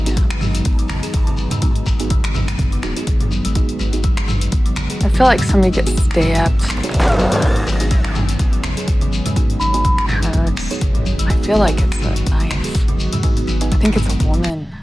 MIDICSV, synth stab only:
0, 0, Header, 1, 2, 480
1, 0, Start_track
1, 0, Key_signature, 5, "minor"
1, 0, Tempo, 483871
1, 1608, Time_signature, 4, 2, 24, 8
1, 14385, End_track
2, 0, Start_track
2, 0, Title_t, "Synth stab"
2, 0, Program_c, 0, 62
2, 62, Note_on_c, 0, 63, 73
2, 62, Note_on_c, 0, 68, 85
2, 63, Note_on_c, 0, 59, 80
2, 63, Note_on_c, 0, 66, 73
2, 1583, Note_off_c, 0, 59, 0
2, 1583, Note_off_c, 0, 63, 0
2, 1583, Note_off_c, 0, 66, 0
2, 1583, Note_off_c, 0, 68, 0
2, 1609, Note_on_c, 0, 59, 83
2, 1609, Note_on_c, 0, 63, 75
2, 1609, Note_on_c, 0, 66, 75
2, 1609, Note_on_c, 0, 68, 89
2, 1950, Note_off_c, 0, 63, 0
2, 1951, Note_off_c, 0, 59, 0
2, 1951, Note_off_c, 0, 66, 0
2, 1951, Note_off_c, 0, 68, 0
2, 1981, Note_on_c, 0, 66, 88
2, 1982, Note_on_c, 0, 59, 95
2, 1982, Note_on_c, 0, 63, 89
2, 1982, Note_on_c, 0, 68, 107
2, 2787, Note_off_c, 0, 59, 0
2, 2787, Note_off_c, 0, 63, 0
2, 2787, Note_off_c, 0, 66, 0
2, 2787, Note_off_c, 0, 68, 0
2, 2806, Note_on_c, 0, 59, 83
2, 2806, Note_on_c, 0, 63, 74
2, 2806, Note_on_c, 0, 66, 75
2, 2806, Note_on_c, 0, 68, 91
2, 2909, Note_off_c, 0, 59, 0
2, 2909, Note_off_c, 0, 63, 0
2, 2909, Note_off_c, 0, 66, 0
2, 2909, Note_off_c, 0, 68, 0
2, 2941, Note_on_c, 0, 59, 78
2, 2941, Note_on_c, 0, 63, 73
2, 2941, Note_on_c, 0, 68, 88
2, 2942, Note_on_c, 0, 66, 73
2, 3502, Note_off_c, 0, 59, 0
2, 3502, Note_off_c, 0, 63, 0
2, 3502, Note_off_c, 0, 68, 0
2, 3503, Note_off_c, 0, 66, 0
2, 3526, Note_on_c, 0, 59, 100
2, 3526, Note_on_c, 0, 63, 91
2, 3526, Note_on_c, 0, 66, 92
2, 3526, Note_on_c, 0, 68, 113
2, 3869, Note_off_c, 0, 59, 0
2, 3869, Note_off_c, 0, 63, 0
2, 3869, Note_off_c, 0, 66, 0
2, 3869, Note_off_c, 0, 68, 0
2, 3900, Note_on_c, 0, 59, 80
2, 3900, Note_on_c, 0, 63, 72
2, 3900, Note_on_c, 0, 66, 74
2, 3900, Note_on_c, 0, 68, 88
2, 5422, Note_off_c, 0, 59, 0
2, 5422, Note_off_c, 0, 63, 0
2, 5422, Note_off_c, 0, 66, 0
2, 5422, Note_off_c, 0, 68, 0
2, 5446, Note_on_c, 0, 66, 74
2, 5446, Note_on_c, 0, 68, 90
2, 5447, Note_on_c, 0, 59, 81
2, 5447, Note_on_c, 0, 63, 74
2, 5789, Note_off_c, 0, 63, 0
2, 5789, Note_off_c, 0, 66, 0
2, 5789, Note_off_c, 0, 68, 0
2, 5790, Note_off_c, 0, 59, 0
2, 5820, Note_on_c, 0, 59, 97
2, 5820, Note_on_c, 0, 63, 86
2, 5821, Note_on_c, 0, 66, 88
2, 5821, Note_on_c, 0, 68, 105
2, 6749, Note_off_c, 0, 59, 0
2, 6749, Note_off_c, 0, 63, 0
2, 6749, Note_off_c, 0, 66, 0
2, 6750, Note_off_c, 0, 68, 0
2, 6780, Note_on_c, 0, 59, 78
2, 6780, Note_on_c, 0, 63, 69
2, 6780, Note_on_c, 0, 66, 69
2, 6781, Note_on_c, 0, 73, 82
2, 7341, Note_off_c, 0, 59, 0
2, 7342, Note_off_c, 0, 63, 0
2, 7342, Note_off_c, 0, 66, 0
2, 7342, Note_off_c, 0, 73, 0
2, 7365, Note_on_c, 0, 63, 92
2, 7366, Note_on_c, 0, 59, 102
2, 7366, Note_on_c, 0, 66, 94
2, 7366, Note_on_c, 0, 68, 115
2, 7709, Note_off_c, 0, 59, 0
2, 7709, Note_off_c, 0, 63, 0
2, 7709, Note_off_c, 0, 66, 0
2, 7709, Note_off_c, 0, 68, 0
2, 7740, Note_on_c, 0, 59, 79
2, 7740, Note_on_c, 0, 63, 72
2, 7740, Note_on_c, 0, 66, 73
2, 7740, Note_on_c, 0, 68, 89
2, 9262, Note_off_c, 0, 59, 0
2, 9262, Note_off_c, 0, 63, 0
2, 9262, Note_off_c, 0, 66, 0
2, 9262, Note_off_c, 0, 68, 0
2, 9287, Note_on_c, 0, 59, 82
2, 9287, Note_on_c, 0, 63, 74
2, 9287, Note_on_c, 0, 66, 75
2, 9287, Note_on_c, 0, 68, 92
2, 9629, Note_off_c, 0, 63, 0
2, 9629, Note_off_c, 0, 66, 0
2, 9630, Note_off_c, 0, 59, 0
2, 9630, Note_off_c, 0, 68, 0
2, 9660, Note_on_c, 0, 59, 97
2, 9660, Note_on_c, 0, 66, 89
2, 9660, Note_on_c, 0, 68, 110
2, 9661, Note_on_c, 0, 63, 89
2, 10589, Note_off_c, 0, 59, 0
2, 10589, Note_off_c, 0, 63, 0
2, 10589, Note_off_c, 0, 66, 0
2, 10589, Note_off_c, 0, 68, 0
2, 10621, Note_on_c, 0, 66, 67
2, 10621, Note_on_c, 0, 73, 84
2, 10622, Note_on_c, 0, 59, 76
2, 10622, Note_on_c, 0, 63, 67
2, 11182, Note_off_c, 0, 66, 0
2, 11182, Note_off_c, 0, 73, 0
2, 11183, Note_off_c, 0, 59, 0
2, 11183, Note_off_c, 0, 63, 0
2, 11208, Note_on_c, 0, 59, 102
2, 11208, Note_on_c, 0, 63, 93
2, 11208, Note_on_c, 0, 66, 92
2, 11208, Note_on_c, 0, 68, 113
2, 11550, Note_off_c, 0, 59, 0
2, 11550, Note_off_c, 0, 63, 0
2, 11550, Note_off_c, 0, 66, 0
2, 11550, Note_off_c, 0, 68, 0
2, 11582, Note_on_c, 0, 59, 78
2, 11582, Note_on_c, 0, 68, 88
2, 11583, Note_on_c, 0, 63, 74
2, 11583, Note_on_c, 0, 66, 73
2, 13103, Note_off_c, 0, 59, 0
2, 13103, Note_off_c, 0, 63, 0
2, 13103, Note_off_c, 0, 66, 0
2, 13103, Note_off_c, 0, 68, 0
2, 13130, Note_on_c, 0, 59, 82
2, 13130, Note_on_c, 0, 63, 74
2, 13130, Note_on_c, 0, 66, 75
2, 13130, Note_on_c, 0, 68, 92
2, 13471, Note_off_c, 0, 59, 0
2, 13471, Note_off_c, 0, 63, 0
2, 13471, Note_off_c, 0, 66, 0
2, 13471, Note_off_c, 0, 68, 0
2, 13502, Note_on_c, 0, 63, 90
2, 13502, Note_on_c, 0, 66, 91
2, 13503, Note_on_c, 0, 59, 98
2, 13503, Note_on_c, 0, 68, 108
2, 14385, Note_off_c, 0, 59, 0
2, 14385, Note_off_c, 0, 63, 0
2, 14385, Note_off_c, 0, 66, 0
2, 14385, Note_off_c, 0, 68, 0
2, 14385, End_track
0, 0, End_of_file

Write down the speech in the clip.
happening. I feel like somebody gets stabbed. It hurts. I feel like it's a knife. I think it's a woman.